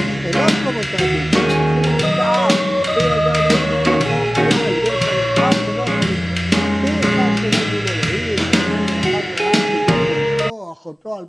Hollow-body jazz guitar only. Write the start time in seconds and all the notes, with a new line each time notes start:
0.34 G#3 C#4 F4
1.35 D#3 A#3 C#4 F#4
3.85 D#3 A#3 C#4 F#4
4.36 D#3 A#3 C#4 F#4
5.37 F3 G#3 C#4
5.87 F3 G#3 C#4
6.52 F3 G#3 C#4
7.03 F3 G#3 C#4
8.54 F3 G#3 C#4
9.88 F3 A#3 C#4